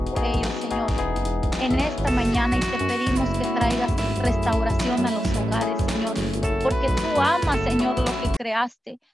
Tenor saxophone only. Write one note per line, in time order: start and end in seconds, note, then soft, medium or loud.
2.07 2.36 A4 loud
2.34 3.18 F#4 loud
3.17 3.98 E4 loud
3.98 6.12 E4 medium
6.44 6.73 A4 loud
6.72 7.53 B4 loud
7.54 7.83 A4 loud
7.81 8.37 E4 medium